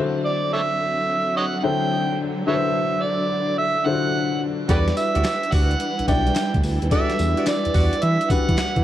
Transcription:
0.00 0.87 D3 medium
0.00 4.65 D3 medium
0.00 4.65 F#3 medium
0.00 2.17 C4 medium
0.00 0.87 E4 medium
0.00 0.88 F#4 medium
0.00 0.88 A4 medium
0.00 0.88 C5 medium
0.25 0.51 D5 medium
0.53 0.61 A4 medium
0.53 0.61 C#5 medium
0.53 1.32 E5 loud
1.37 1.44 C#5 medium
1.37 1.44 D#5 medium
1.37 1.59 F#5 loud
1.59 2.19 D3 medium
1.59 1.66 F#5 medium
1.63 2.20 F#3 medium
1.63 2.20 E4 medium
1.63 2.20 A4 medium
1.63 2.20 C5 medium
1.63 2.19 G5 loud
2.19 8.82 D4 medium
2.47 3.24 D3 medium
2.47 3.24 E4 medium
2.47 3.25 F#4 medium
2.47 3.25 A4 medium
2.47 2.56 A4 medium
2.47 2.56 B4 medium
2.47 2.54 C#5 medium
2.47 3.04 E5 medium
2.54 3.28 C5 medium
3.03 3.57 D5 loud
3.58 3.88 E5 loud
3.86 4.42 D3 medium
3.86 4.42 E4 medium
3.86 3.95 F4 medium
3.86 4.42 A4 medium
3.86 4.42 C5 medium
3.86 4.41 F#5 loud
3.93 4.45 F#4 medium
4.69 4.92 E2 loud
4.69 8.82 E3 medium
4.69 8.82 G3 medium
4.69 5.46 D4 medium
4.69 8.84 E4 medium
4.69 4.90 F#4 medium
4.69 5.47 F#4 medium
4.69 4.90 G4 medium
4.69 5.47 G4 medium
4.69 4.76 G4 medium
4.69 4.78 A4 medium
4.69 4.79 B4 medium
4.69 4.90 D5 loud
4.69 4.95 D5 medium
4.69 kick loud
4.69 closed hi-hat medium
4.69 tambourine medium
4.77 5.50 B4 medium
4.88 snare medium
4.88 closed hi-hat medium
4.97 5.54 E5 loud
4.97 closed hi-hat medium
4.97 tambourine medium
5.15 5.23 D2 medium
5.15 5.29 F#4 medium
5.15 5.29 G4 medium
5.15 5.29 D5 medium
5.15 closed hi-hat medium
5.24 snare loud
5.24 clap medium
5.24 closed hi-hat medium
5.24 tambourine loud
5.43 closed hi-hat medium
5.52 5.75 D2 loud
5.52 5.73 F#4 medium
5.52 5.73 G4 medium
5.52 5.73 D5 medium
5.52 6.08 F#5 loud
5.52 kick medium
5.52 open hi-hat medium
5.52 tambourine medium
5.71 closed hi-hat medium
5.80 closed hi-hat medium
5.99 6.03 B1 soft
5.99 closed hi-hat medium
6.07 6.31 B1 loud
6.07 6.64 D4 medium
6.07 6.64 E4 medium
6.07 6.28 F#4 medium
6.07 6.29 G4 medium
6.07 6.64 G4 medium
6.07 6.29 D5 medium
6.07 6.65 D5 medium
6.07 6.60 G5 loud
6.07 kick loud
6.07 closed hi-hat medium
6.07 tambourine medium
6.27 closed hi-hat medium
6.36 snare loud
6.36 clap medium
6.36 clap loud
6.36 closed hi-hat medium
6.36 tambourine loud
6.54 6.62 D2 medium
6.54 kick medium
6.54 closed hi-hat soft
6.63 6.79 D2 medium
6.63 open hi-hat medium
6.63 tambourine medium
6.82 6.90 D#2 medium
6.82 closed hi-hat soft
6.91 7.69 D4 medium
6.91 7.12 F#4 medium
6.91 7.69 F#4 medium
6.91 7.12 G4 medium
6.91 7.69 G4 medium
6.91 7.69 A4 medium
6.91 7.12 D5 loud
6.91 7.43 E5 medium
6.91 kick loud
6.91 closed hi-hat medium
6.91 tambourine medium
7.10 snare medium
7.10 closed hi-hat medium
7.19 7.35 E2 loud
7.19 closed hi-hat medium
7.19 tambourine medium
7.37 7.51 F#4 medium
7.37 7.51 G4 medium
7.37 7.51 D5 medium
7.37 closed hi-hat medium
7.46 8.05 D5 loud
7.46 snare loud
7.46 clap medium
7.46 closed hi-hat medium
7.46 tambourine loud
7.65 7.69 E2 soft
7.65 closed hi-hat medium
7.74 7.90 E2 medium
7.74 7.95 F#4 medium
7.74 7.95 G4 medium
7.74 7.95 D5 medium
7.74 kick medium
7.74 open hi-hat medium
7.74 tambourine medium
7.93 closed hi-hat medium
8.02 8.18 E3 loud
8.02 8.32 E5 loud
8.02 closed hi-hat medium
8.21 closed hi-hat medium
8.30 8.38 E3 medium
8.30 8.84 D4 medium
8.30 8.84 F#4 medium
8.30 8.84 G4 medium
8.30 8.84 B4 medium
8.30 8.84 F#5 loud
8.30 kick loud
8.30 closed hi-hat medium
8.30 tambourine medium
8.49 8.56 E3 loud
8.49 kick medium
8.49 closed hi-hat medium
8.58 snare loud
8.58 clap medium
8.58 clap loud
8.58 closed hi-hat medium
8.58 tambourine loud
8.76 8.84 E3 loud
8.76 kick medium
8.76 closed hi-hat soft

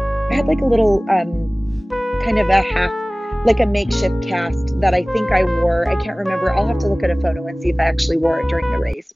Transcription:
0.00 0.34 G#1 medium
0.00 0.26 G#3 medium
0.00 0.27 D#4 medium
0.00 0.28 F#4 medium
0.00 0.29 G#4 medium
0.00 0.30 B4 medium
0.00 0.54 C#5 medium
0.29 0.96 F#1 medium
0.29 3.42 F#3 medium
0.29 3.43 C#4 medium
0.33 3.44 E4 medium
0.33 3.45 G#5 medium
0.37 3.46 A3 medium
1.33 1.79 G#1 medium
1.91 1.99 F#1 soft
1.91 2.27 B4 medium
2.13 2.27 F#1 loud
2.30 2.62 G#1 medium
2.30 2.72 B4 loud
2.70 2.87 F#1 medium
2.70 3.11 A4 medium
3.10 3.70 G#4 medium
3.31 3.45 E1 medium
3.49 3.81 B1 medium
3.84 4.20 A#1 loud
3.84 6.58 A#2 medium
3.84 6.59 A#3 medium
3.84 3.95 C4 medium
3.90 6.61 G#4 medium
3.90 6.62 A#4 medium
3.95 6.61 C#4 medium
4.49 4.95 C2 medium
5.07 5.15 G#1 soft
5.07 5.43 C5 medium
5.29 5.47 G#1 medium
5.46 5.78 A#1 medium
5.46 5.63 C5 medium
5.85 6.03 C2 medium
5.85 6.02 G#4 medium
6.25 6.82 C#5 medium
6.47 6.66 A#1 medium
6.61 6.96 C#2 medium
6.61 8.94 C#3 medium
6.61 8.94 C#4 medium
6.61 8.94 D#4 medium
6.67 8.94 E4 medium
6.67 8.94 B4 medium
7.03 7.35 C#2 loud
7.65 8.11 B1 medium
8.22 8.30 C#2 soft
8.22 8.59 B4 medium
8.43 8.57 C#2 medium
8.61 8.93 B1 medium
8.61 8.78 B4 medium

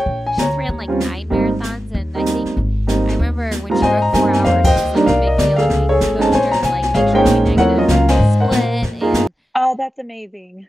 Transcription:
0.00 0.39 C#5 medium
0.00 0.27 G5 medium
0.06 0.35 A#1 medium
0.06 brush sweep soft
0.06 kick soft
0.27 0.38 G#5 medium
0.37 0.67 D2 medium
0.37 0.97 C#5 medium
0.37 0.97 A#5 medium
0.37 snare medium
0.37 hi-hat pedal medium
0.69 1.28 D#2 medium
0.69 brush sweep soft
0.69 kick soft
0.88 0.99 G3 soft
0.88 0.99 C4 soft
0.88 0.99 C#4 soft
0.88 0.99 F4 medium
1.00 snare medium
1.00 hi-hat pedal medium
1.30 1.91 G#1 medium
1.30 1.49 G3 medium
1.30 1.49 A#3 medium
1.30 1.49 C4 medium
1.30 1.49 D#4 medium
1.30 brush sweep soft
1.30 kick soft
1.63 snare soft
1.63 hi-hat pedal soft
1.94 2.42 D#2 medium
1.94 brush sweep soft
1.94 kick soft
2.15 2.55 G3 medium
2.15 2.55 A#3 soft
2.15 2.55 C4 soft
2.15 2.55 D#4 medium
2.26 snare medium
2.26 hi-hat pedal medium
2.45 muted upright bass stroke soft
2.45 snare soft
2.57 3.16 G#1 medium
2.57 brush sweep soft
2.57 kick soft
2.87 3.19 G3 soft
2.87 3.19 A#3 soft
2.87 3.19 C4 soft
2.87 3.19 D#4 medium
2.87 snare medium
2.87 hi-hat pedal medium
3.08 snare soft
3.19 3.79 D#2 medium
3.19 brush sweep soft
3.19 kick soft
3.51 snare soft
3.51 hi-hat pedal medium
3.70 3.80 G#2 medium
3.70 3.80 G3 medium
3.70 3.81 A#3 soft
3.70 3.81 C4 soft
3.70 3.81 F4 medium
3.70 3.83 A#5 medium
3.82 4.12 G#2 medium
3.82 4.41 C5 medium
3.82 4.42 D#5 medium
3.82 4.02 G#5 loud
3.82 brush sweep medium
3.82 kick soft
3.82 snare soft
4.02 4.14 A#5 medium
4.13 4.44 G2 medium
4.13 4.60 G3 medium
4.13 4.60 A#3 medium
4.13 4.60 C4 medium
4.13 4.61 D#4 medium
4.13 4.32 G#5 medium
4.13 kick soft
4.13 snare medium
4.13 hi-hat pedal medium
4.33 4.39 G#5 medium
4.33 snare soft
4.45 4.75 F2 medium
4.45 4.66 C5 medium
4.45 4.65 F5 medium
4.45 brush sweep soft
4.45 kick soft
4.45 snare soft
4.64 5.05 C5 medium
4.64 5.05 D#5 medium
4.64 4.94 G5 medium
4.64 kick medium
4.64 crash medium
4.76 5.06 D#2 medium
4.76 hi-hat pedal medium
4.95 5.05 G3 medium
4.95 5.05 A#3 medium
4.95 5.06 D4 medium
4.95 5.06 D#4 medium
4.95 snare soft
5.06 5.37 C2 medium
5.06 5.66 A#4 medium
5.06 5.37 D5 medium
5.06 5.27 F5 medium
5.06 brush sweep soft
5.06 kick soft
5.06 snare soft
5.27 5.39 D#5 medium
5.38 5.68 D2 medium
5.38 5.58 D5 medium
5.38 kick soft
5.38 snare medium
5.38 hi-hat pedal medium
5.56 5.89 G#4 medium
5.56 5.90 A4 medium
5.56 5.89 F5 medium
5.56 snare soft
5.69 6.00 C#2 medium
5.69 brush sweep soft
5.69 kick soft
5.69 snare soft
5.89 6.30 G#4 medium
5.89 6.30 A4 medium
5.89 6.21 C#5 medium
6.01 6.31 G#1 medium
6.01 kick soft
6.01 snare medium
6.01 hi-hat pedal medium
6.19 6.30 G#3 medium
6.19 6.30 C4 medium
6.19 6.30 C#4 medium
6.19 6.30 D#4 medium
6.19 6.33 A5 medium
6.19 snare soft
6.32 6.62 A#1 medium
6.32 6.92 C5 medium
6.32 6.92 C#5 medium
6.32 6.52 G#5 medium
6.32 brush sweep soft
6.32 kick soft
6.32 snare soft
6.42 snare soft
6.52 6.57 A#5 medium
6.52 snare soft
6.63 6.93 C2 medium
6.63 6.82 G#5 medium
6.63 kick soft
6.63 snare medium
6.63 hi-hat pedal soft
6.82 6.94 G#5 medium
6.82 snare soft
6.94 7.25 G#1 medium
6.94 7.54 G#4 medium
6.94 7.15 C#5 medium
6.94 7.15 F5 medium
6.94 brush sweep soft
6.94 kick soft
6.94 snare soft
7.13 7.54 G#3 medium
7.13 7.54 A#3 medium
7.13 7.54 C#4 medium
7.13 7.54 D#4 medium
7.13 7.55 C5 medium
7.13 7.55 C#5 medium
7.13 7.43 G5 loud
7.25 7.56 A#1 medium
7.25 kick soft
7.25 snare medium
7.25 hi-hat pedal medium
7.45 kick medium
7.45 snare soft
7.56 7.87 D#2 medium
7.56 7.74 F3 medium
7.56 7.74 A3 medium
7.56 7.74 C4 soft
7.56 7.75 E4 medium
7.56 8.16 A#4 medium
7.56 8.17 C#5 medium
7.56 7.76 F#5 medium
7.56 brush sweep medium
7.56 kick soft
7.56 snare soft
7.77 8.04 F#3 medium
7.77 8.04 A#3 soft
7.77 8.04 C#4 soft
7.77 8.04 F4 medium
7.77 7.83 D#5 medium
7.88 8.18 C#2 loud
7.88 8.08 F5 medium
7.88 kick soft
7.88 snare medium
7.88 hi-hat pedal medium
8.08 8.40 C5 medium
8.08 8.67 D#5 medium
8.08 8.37 G#5 medium
8.08 snare medium
8.08 ride medium
8.19 8.49 G#2 medium
8.19 brush sweep soft
8.40 8.80 A#4 medium
8.40 8.80 C5 medium
8.40 8.69 F#5 medium
8.51 8.81 A#2 medium
8.51 kick soft
8.51 snare medium
8.51 hi-hat pedal medium
8.82 9.12 F2 medium
8.82 brush sweep soft
8.82 kick soft
8.82 snare soft
9.01 9.27 A#3 medium
9.01 9.27 D#4 medium
9.01 9.27 F4 medium
9.01 9.27 G#4 medium
9.13 9.27 G2 medium
9.13 kick soft
9.13 snare medium
9.13 hi-hat pedal medium

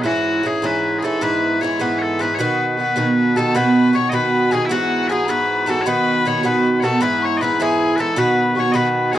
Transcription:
0.02 0.42 G#2 medium
0.02 0.44 E3 medium
0.02 0.44 C#4 medium
0.02 0.45 E4 medium
0.02 0.07 B4 medium
0.07 0.47 F#4 medium
0.43 0.61 G#2 medium
0.43 0.63 E3 medium
0.43 0.63 C#4 medium
0.43 0.63 E4 medium
0.43 0.66 G#4 medium
0.62 1.02 G#2 medium
0.62 1.03 E3 medium
0.62 1.03 C#4 medium
0.62 1.04 E4 medium
0.62 0.99 B4 medium
0.99 1.20 G#2 medium
0.99 1.04 G#4 soft
1.04 1.21 E3 medium
1.04 1.22 C#4 medium
1.04 1.22 E4 medium
1.04 1.22 A4 medium
1.21 1.60 G#2 medium
1.21 1.61 E3 medium
1.21 1.63 B3 medium
1.21 1.62 E4 medium
1.21 1.61 B4 loud
1.61 1.78 G#2 soft
1.61 1.79 E3 medium
1.61 1.80 B3 medium
1.61 1.80 E4 medium
1.61 1.81 C#5 medium
1.79 2.18 G#2 medium
1.79 2.19 E3 medium
1.79 2.21 B3 medium
1.79 2.20 E4 medium
1.79 1.98 B4 medium
1.98 2.21 A4 medium
1.98 2.02 C#5 medium
2.19 2.38 G#2 medium
2.19 2.39 E3 medium
2.19 2.39 B3 medium
2.19 2.40 E4 medium
2.19 2.34 B4 medium
2.34 2.38 C#5 loud
2.38 2.76 B2 medium
2.38 2.77 D#3 medium
2.38 2.79 B3 medium
2.38 2.80 F#4 medium
2.38 3.36 B4 loud
2.77 2.94 B2 soft
2.77 2.95 D#3 medium
2.77 2.96 B3 medium
2.77 2.96 F#4 medium
2.96 3.34 B2 medium
2.96 3.36 D#3 medium
2.96 3.37 B3 medium
2.96 3.38 F#4 medium
3.35 3.53 B2 medium
3.35 3.54 D#3 medium
3.35 3.55 B3 medium
3.35 3.55 F#4 medium
3.35 3.56 A4 medium
3.35 3.56 A5 medium
3.54 3.92 B2 medium
3.54 3.93 D#3 medium
3.54 3.95 B3 medium
3.54 3.95 F#4 medium
3.54 3.95 B4 loud
3.54 3.93 B5 medium
3.93 4.11 B2 medium
3.93 4.11 D#3 soft
3.93 4.12 B3 medium
3.93 4.12 F#4 medium
3.93 4.09 C#5 medium
3.93 4.11 C#6 medium
4.09 4.50 B2 medium
4.09 4.51 D#3 medium
4.09 4.53 B3 medium
4.09 4.14 D#5 loud
4.09 4.53 B5 medium
4.13 4.53 F#4 medium
4.13 4.53 B4 loud
4.51 4.69 B2 medium
4.51 4.70 D#3 medium
4.51 4.70 B3 medium
4.51 4.70 F#4 medium
4.51 4.65 G#4 medium
4.51 4.68 G#5 medium
4.65 4.71 E4 medium
4.65 5.11 F#5 medium
4.69 5.08 G#2 medium
4.69 5.09 E3 medium
4.69 5.11 B3 medium
4.69 5.08 F#4 loud
4.69 5.11 F#4 medium
5.08 5.27 G#2 medium
5.08 5.28 E3 soft
5.08 5.28 B3 medium
5.08 5.30 G#4 medium
5.08 5.11 B4 medium
5.08 5.29 G#5 medium
5.12 5.29 F#4 medium
5.27 5.65 G#2 medium
5.27 5.66 E3 medium
5.27 5.68 B3 medium
5.27 5.68 F#4 medium
5.27 5.70 B4 medium
5.27 5.69 B5 medium
5.66 5.85 G#2 medium
5.66 5.86 E3 medium
5.66 5.85 B3 medium
5.66 5.86 F#4 medium
5.66 5.81 A4 medium
5.66 5.87 A5 medium
5.81 5.88 C#5 medium
5.86 6.24 B2 medium
5.86 6.25 D#3 medium
5.86 6.27 B3 medium
5.86 6.27 F#4 medium
5.86 6.27 B4 loud
5.86 6.44 B5 medium
6.26 6.42 B2 medium
6.26 6.43 D#3 medium
6.26 6.44 B3 medium
6.26 6.44 F#4 medium
6.26 6.46 C#5 loud
6.43 6.81 B2 medium
6.43 6.82 D#3 medium
6.43 6.84 B3 medium
6.43 6.84 F#4 medium
6.43 6.80 B4 medium
6.43 6.86 B5 medium
6.80 7.00 B2 medium
6.80 7.01 D#3 medium
6.80 7.02 A4 medium
6.80 6.84 C#5 medium
6.84 7.01 B3 medium
6.84 7.03 F#4 medium
6.84 7.03 A5 medium
7.01 7.40 G#2 medium
7.01 7.41 E3 medium
7.01 7.42 B3 medium
7.01 7.42 E4 medium
7.01 7.25 B4 loud
7.01 7.24 B5 medium
7.23 7.37 C#5 medium
7.23 7.43 C#6 medium
7.37 7.58 G#2 medium
7.37 7.62 B4 medium
7.37 7.41 D#5 medium
7.41 7.59 E3 medium
7.41 7.60 B3 medium
7.41 7.60 E4 medium
7.41 7.63 B5 medium
7.60 7.97 G#2 medium
7.60 7.98 E3 medium
7.60 7.99 B3 medium
7.60 7.99 E4 medium
7.60 7.96 G#4 medium
7.60 8.01 G#5 medium
7.96 8.16 G#2 medium
7.96 8.16 E3 medium
7.96 8.16 B3 medium
7.96 8.18 E4 medium
7.96 8.18 A4 medium
7.96 8.00 B4 medium
7.96 8.16 A5 medium
8.16 8.54 B2 medium
8.16 8.55 D#3 medium
8.16 8.56 B3 medium
8.16 8.57 F#4 medium
8.16 8.59 B4 loud
8.16 8.37 B5 medium
8.38 8.58 B5 medium
8.55 8.72 B2 medium
8.55 8.73 D#3 medium
8.55 8.73 B3 medium
8.55 8.74 F#4 medium
8.55 8.76 C#6 medium
8.59 8.72 C#5 medium
8.72 9.12 B2 medium
8.72 9.13 D#3 medium
8.72 9.14 B3 medium
8.72 9.14 F#4 medium
8.72 9.12 B4 medium
8.72 8.75 D#5 medium
8.72 9.15 B5 medium
9.12 9.18 B2 medium
9.12 9.18 D#3 medium
9.12 9.18 G#4 medium
9.12 9.15 C#5 medium
9.12 9.18 G#5 medium

